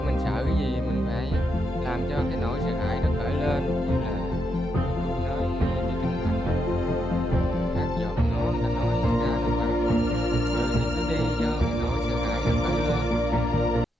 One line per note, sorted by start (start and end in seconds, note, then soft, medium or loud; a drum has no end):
0.00 1.34 C2 medium
0.00 0.11 C2 soft
0.00 1.28 C3 soft
0.00 1.28 D#3 soft
0.00 1.28 D#3 medium
0.00 0.16 D#3 medium
0.00 0.12 D#3 soft
0.00 1.16 G3 soft
0.00 1.16 C4 soft
0.00 1.28 C4 medium
0.00 1.28 D#4 medium
0.00 1.28 G4 soft
0.00 1.28 G4 medium
0.00 1.28 C5 soft
0.00 1.28 C5 medium
0.00 0.47 F5 medium
0.00 0.85 D6 soft
0.04 0.17 C2 medium
0.25 0.33 C2 soft
0.25 0.38 C3 medium
0.25 0.38 G3 medium
0.25 0.33 G3 soft
0.45 0.53 C2 medium
0.45 0.54 C2 medium
0.45 0.59 C2 medium
0.45 0.59 C3 medium
0.45 0.67 C4 medium
0.45 1.32 D#5 medium
0.45 taiko medium
0.68 0.81 C3 medium
0.89 0.97 C2 soft
0.89 1.02 C2 medium
0.89 0.97 C2 soft
0.89 0.97 D#3 medium
0.89 1.02 C4 medium
1.10 1.23 C3 medium
1.31 1.40 F1 medium
1.31 4.74 F1 medium
1.31 1.40 F2 medium
1.31 1.45 F2 medium
1.31 4.58 C3 medium
1.31 1.44 F3 medium
1.31 4.58 F3 medium
1.31 4.73 F3 medium
1.31 4.75 A3 medium
1.31 4.74 A3 medium
1.31 1.52 C4 medium
1.31 4.72 C4 medium
1.31 4.71 F4 medium
1.31 4.71 A4 medium
1.31 4.71 C5 medium
1.31 4.72 C5 medium
1.31 2.18 F5 medium
1.31 taiko medium
1.53 1.61 F2 soft
1.53 1.67 F2 medium
1.53 1.61 A3 soft
1.53 1.66 A3 medium
1.75 1.88 F2 medium
1.96 2.09 F2 medium
1.96 2.04 F2 soft
1.96 2.04 A3 soft
1.96 2.09 A3 soft
2.17 2.26 F1 medium
2.17 2.25 F2 medium
2.17 2.31 F2 medium
2.17 2.30 F3 medium
2.17 2.38 C4 medium
2.17 2.61 G5 medium
2.17 taiko medium
2.39 2.47 F2 soft
2.39 2.52 F2 medium
2.39 2.52 A3 medium
2.39 2.48 A3 soft
2.60 2.69 F1 soft
2.60 2.68 F2 soft
2.60 2.69 F3 soft
2.60 2.74 F3 soft
2.60 2.73 C4 medium
2.60 2.82 F5 medium
2.81 2.89 F2 soft
2.81 2.95 F2 medium
2.81 2.95 A3 medium
2.81 2.91 A3 soft
2.81 3.03 G5 medium
3.03 3.11 F1 medium
3.03 3.11 F2 medium
3.03 3.16 F2 medium
3.03 3.16 F3 medium
3.03 3.24 C4 medium
3.03 3.88 F5 medium
3.03 taiko medium
3.24 3.32 F2 soft
3.24 3.38 F2 medium
3.24 3.33 A3 medium
3.24 3.38 F4 medium
3.46 3.54 F1 soft
3.46 3.54 F2 soft
3.46 3.59 F2 medium
3.46 3.55 F3 medium
3.46 3.59 A3 medium
3.67 3.75 F2 soft
3.67 3.81 F3 medium
3.67 3.76 A3 medium
3.67 3.81 C4 medium
3.88 3.97 F1 medium
3.88 3.96 F2 medium
3.88 4.02 F2 medium
3.88 4.02 F3 medium
3.88 4.09 C4 medium
3.88 4.33 A#5 medium
3.88 taiko medium
4.11 4.24 F3 medium
4.32 4.40 F1 soft
4.32 4.40 F2 medium
4.32 4.46 F2 medium
4.32 4.41 F3 medium
4.32 4.45 F4 medium
4.32 4.54 A5 medium
4.54 4.67 F3 medium
4.54 4.75 G5 medium
4.74 8.19 F1 medium
4.74 4.83 F1 medium
4.74 4.83 F2 medium
4.74 4.88 F2 medium
4.74 8.14 C3 medium
4.74 8.14 F3 medium
4.74 4.88 F3 medium
4.74 8.14 F3 medium
4.74 8.00 A3 medium
4.74 4.95 C4 medium
4.74 8.00 C4 medium
4.74 8.14 C4 medium
4.74 8.14 F4 medium
4.74 8.14 A4 medium
4.74 8.14 C5 medium
4.74 5.59 F5 medium
4.74 7.28 D#6 soft
4.74 taiko loud
4.97 5.05 F2 medium
4.97 5.10 F2 medium
4.97 5.10 A3 medium
4.97 5.05 A3 medium
5.19 5.31 F2 medium
5.39 5.47 F2 medium
5.39 5.52 F2 medium
5.39 5.53 A3 medium
5.39 5.48 A3 medium
5.61 5.69 F1 medium
5.61 5.69 F2 medium
5.61 5.74 F2 medium
5.61 5.74 F3 medium
5.61 5.81 C4 medium
5.61 6.03 F5 medium
5.61 taiko medium
5.82 5.90 F2 medium
5.82 5.96 F2 medium
5.82 5.95 A3 medium
5.82 5.90 A3 medium
6.03 6.12 F1 soft
6.03 6.11 F2 medium
6.03 6.11 F3 medium
6.03 6.17 F3 medium
6.03 6.16 C4 medium
6.03 6.25 G5 medium
6.25 6.33 F2 medium
6.25 6.38 F2 medium
6.25 6.38 A3 medium
6.25 6.33 A3 medium
6.25 6.46 F5 medium
6.46 6.55 F1 medium
6.46 6.54 F2 medium
6.46 6.59 F2 medium
6.46 6.59 F3 medium
6.46 6.66 C4 medium
6.46 7.32 D#5 loud
6.46 taiko medium
6.67 6.76 F2 medium
6.67 6.81 F2 medium
6.67 6.75 A3 medium
6.67 6.80 F4 medium
6.89 6.98 F1 medium
6.89 6.97 F2 medium
6.89 7.03 F2 medium
6.89 6.97 F3 medium
6.89 7.02 A3 medium
7.10 7.19 F2 medium
7.10 7.24 F3 medium
7.10 7.18 A3 medium
7.10 7.23 C4 medium
7.31 7.41 F1 medium
7.31 7.45 F2 medium
7.31 7.41 F2 medium
7.31 7.45 F3 medium
7.31 7.52 C4 medium
7.31 7.75 D5 medium
7.31 taiko medium
7.54 7.67 F3 medium
7.75 7.84 F1 medium
7.75 7.83 F2 medium
7.75 7.88 F2 medium
7.75 7.83 F3 medium
7.75 7.88 F4 medium
7.75 8.17 A5 loud
7.97 8.10 F3 medium
8.17 11.60 A#1 medium
8.17 8.26 A#1 medium
8.17 8.31 A#2 medium
8.17 8.26 A#2 medium
8.17 11.60 A#2 medium
8.17 11.57 F3 medium
8.17 8.30 A#3 medium
8.17 8.38 A#3 medium
8.17 11.57 A#3 medium
8.17 11.60 A#3 medium
8.17 11.57 D4 medium
8.17 11.57 F4 medium
8.17 11.57 A#4 medium
8.17 11.59 A#4 medium
8.17 11.57 D5 medium
8.17 11.59 D5 medium
8.17 9.86 A#5 loud
8.17 taiko loud
8.39 8.47 A#2 medium
8.39 8.53 A#2 medium
8.39 8.47 F3 medium
8.39 8.52 D4 medium
8.61 8.74 A#2 medium
8.82 8.90 A#2 medium
8.82 8.95 A#2 medium
8.82 8.90 F3 medium
8.82 8.95 D4 medium
9.03 9.12 A#1 medium
9.03 9.17 A#2 medium
9.03 9.12 A#2 medium
9.03 9.16 A#3 medium
9.03 9.24 A#3 medium
9.03 11.57 C6 medium
9.03 taiko medium
9.25 9.33 A#2 medium
9.25 9.38 A#2 medium
9.25 9.33 F3 medium
9.25 9.38 D4 medium
9.46 9.55 A#1 medium
9.46 9.55 A#2 medium
9.46 9.55 D3 medium
9.46 9.60 A#3 medium
9.46 9.59 F4 medium
9.68 9.76 A#2 medium
9.68 9.81 A#2 medium
9.68 9.76 F3 medium
9.68 9.81 D4 medium
9.89 9.97 A#1 medium
9.89 10.03 A#2 medium
9.89 9.98 A#2 medium
9.89 10.09 A#3 medium
9.89 10.02 A#3 medium
9.89 11.57 F6 loud
9.89 taiko medium
10.10 10.19 A#2 medium
10.10 10.24 A#2 medium
10.10 10.19 F3 medium
10.10 10.23 A#4 medium
10.32 10.40 A#1 medium
10.32 10.41 A#2 medium
10.32 10.45 A#2 medium
10.32 10.41 D3 medium
10.32 10.45 D4 medium
10.53 10.61 A#2 medium
10.53 10.62 F3 medium
10.53 10.67 A#3 medium
10.53 10.66 F4 medium
10.75 10.83 A#1 medium
10.75 10.83 A#2 medium
10.75 10.88 A#2 medium
10.75 10.88 A#3 medium
10.75 10.95 A#3 medium
10.75 taiko medium
10.97 11.10 A#3 medium
11.17 11.26 A#1 medium
11.17 11.26 A#2 medium
11.17 11.31 A#2 medium
11.17 11.26 D3 medium
11.17 11.30 A#4 medium
11.40 11.52 A#3 medium
11.60 13.84 A#1 medium
11.60 11.69 A#1 medium
11.60 13.84 A#2 medium
11.60 11.74 A#2 medium
11.60 11.69 A#2 medium
11.60 13.84 F3 medium
11.60 11.73 A#3 medium
11.60 13.84 A#3 medium
11.60 11.81 A#3 medium
11.60 13.84 D4 medium
11.60 13.84 F4 medium
11.60 13.84 A#4 medium
11.60 13.84 D5 medium
11.60 13.32 D6 loud
11.60 taiko loud
11.81 11.90 A#2 medium
11.81 11.95 A#2 medium
11.81 11.91 F3 medium
11.81 11.95 D4 medium
12.04 12.17 A#2 medium
12.24 12.38 A#2 medium
12.24 12.34 A#2 medium
12.24 12.33 F3 medium
12.24 12.38 D4 medium
12.46 12.54 A#1 medium
12.46 12.59 A#2 loud
12.46 12.55 A#2 medium
12.46 12.59 A#3 medium
12.46 12.67 A#3 medium
12.46 taiko medium
12.67 12.81 A#2 medium
12.67 12.77 A#2 medium
12.67 12.77 F3 medium
12.67 12.80 D4 medium
12.67 taiko mid soft
12.89 12.98 A#1 soft
12.89 12.97 A#2 medium
12.89 12.98 D3 medium
12.89 13.02 A#3 medium
12.89 13.02 F4 medium
12.89 taiko mid medium
13.10 13.24 A#2 medium
13.10 13.20 A#2 medium
13.10 13.20 F3 medium
13.10 13.23 D4 medium
13.32 13.40 A#1 medium
13.32 13.45 A#2 medium
13.32 13.41 A#2 medium
13.32 13.45 A#3 medium
13.32 13.52 A#3 medium
13.32 13.84 A#5 loud
13.32 taiko medium
13.53 13.67 A#2 medium
13.53 13.62 A#2 medium
13.53 13.62 F3 medium
13.53 13.66 A#4 medium
13.53 taiko mid soft
13.75 13.83 A#1 medium
13.75 13.84 A#2 medium
13.75 13.83 A#2 medium
13.75 13.84 D3 medium
13.75 13.84 D4 medium